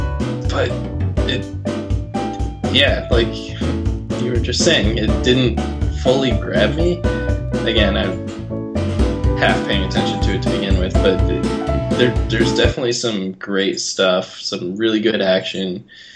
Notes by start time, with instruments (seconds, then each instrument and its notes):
Already playing: picked electric bass C#2, horn section D4 F#4 B4, grand piano C#5
0.19 picked electric bass B2, upright piano B3 D4 F#4 B4, snare, closed hi-hat
0.45 picked electric bass F#1, kick, closed hi-hat
0.68 picked electric bass B1, upright piano B3 D4 F#4 D5, snare
0.84 mid tom
0.93 picked electric bass F#1
1.00 floor tom
1.17 picked electric bass G1, upright piano B3 D4 G4 D5, kick, snare, splash
1.42 closed hi-hat
1.53 picked electric bass G1
1.65 upright piano B3 D4 G4 D5, grand piano D5, snare, closed hi-hat
1.90 picked electric bass A1, kick, closed hi-hat
2.14 upright piano B3 D4 G4 D5, grand piano G5, snare, closed hi-hat
2.38 picked electric bass G1, kick, snare, closed hi-hat
2.63 picked electric bass F#1, upright piano B3 D4 G4 D5, grand piano F#5, snare, closed hi-hat
2.87 picked electric bass G1, grand piano E5, kick, closed hi-hat
3.12 picked electric bass A1, upright piano A3 C#4 E4 C#5, kick, snare, closed hi-hat
3.37 closed hi-hat
3.49 picked electric bass A1
3.61 picked electric bass E2, upright piano A3 C#4 E4 C#5, snare, closed hi-hat
3.85 picked electric bass A2, kick, closed hi-hat
4.09 picked electric bass A2, upright piano A3 C#4 E4 C#5, snare, closed hi-hat
4.35 picked electric bass E2, kick, closed hi-hat
4.60 picked electric bass A1, upright piano A3 C#4 E4 C#5, snare, closed hi-hat
4.84 picked electric bass C#2, kick, closed hi-hat
5.07 picked electric bass D2, upright piano A3 D4 F#4 D5, kick, snare, closed hi-hat
5.33 closed hi-hat
5.45 picked electric bass D2
5.56 upright piano A3 D4 F#4 D5, grand piano F#5, snare, closed hi-hat
5.81 picked electric bass D2, kick, closed hi-hat
6.05 picked electric bass D3, upright piano A3 D4 F#4 D5, grand piano E5, snare, closed hi-hat
6.31 picked electric bass A1, grand piano D5, kick, closed hi-hat
6.54 picked electric bass C#2, upright piano A3 D4 F#4 D5, snare, closed hi-hat
6.79 picked electric bass A1, grand piano D5, kick, closed hi-hat
7.03 picked electric bass B1, upright piano B3 D4 F#4 D5, horn section D4 F#4 B4, grand piano B4, kick, snare, closed hi-hat
7.27 grand piano D5, kick, closed hi-hat
7.40 picked electric bass B1
7.52 upright piano B3 D4 F#4 D5, grand piano B4, snare, closed hi-hat
7.76 picked electric bass C#2, horn section E4 A4 C#5, grand piano C#5, kick, closed hi-hat
8.01 picked electric bass A1, upright piano A3 C#4 E4 C#5, snare
8.14 picked electric bass G1
8.26 snare
8.39 picked electric bass A1
8.49 picked electric bass A1, upright piano A3 C#4 E4 C#5
8.75 picked electric bass F#1, grand piano D5, snare
8.87 snare
8.98 picked electric bass G1, tonewheel organ D3 B3 G4, upright piano D4 G4 B4, horn section D4 G4 B4, kick, snare, ride, tambourine
9.23 picked electric bass B1, upright piano D4 G4 B4, kick, ride
9.48 upright piano D4 G4 B4, grand piano F#5, snare, ride, tambourine
9.72 picked electric bass C#2, ride
9.85 picked electric bass B1
9.96 picked electric bass A1, upright piano D4 G4 B4, grand piano G5, snare, ride, tambourine
10.20 kick, snare, ride
10.33 picked electric bass B1
10.46 upright piano D4 G4 B4, grand piano D5, snare, ride, tambourine
10.70 picked electric bass C#2, kick, ride
10.82 picked electric bass G1
10.93 picked electric bass A1, tonewheel organ E3 C#4 A4, upright piano C#4 E4 A4, horn section C#4 E4 A4, grand piano E5, kick, snare, ride, tambourine
11.18 picked electric bass B1, upright piano C#4 E4 A4, kick, ride
11.43 upright piano C#4 E4 A4, snare, ride, tambourine
11.61 grand piano F#5
11.67 picked electric bass C#2, grand piano E5, ride
11.79 picked electric bass B1
11.89 upright piano C#4 E4 A4, snare, ride, tambourine
12.15 kick, snare, ride
12.29 picked electric bass B1
12.39 upright piano C#4 E4 A4, snare, ride, tambourine
12.63 picked electric bass C#2, grand piano D5, kick, ride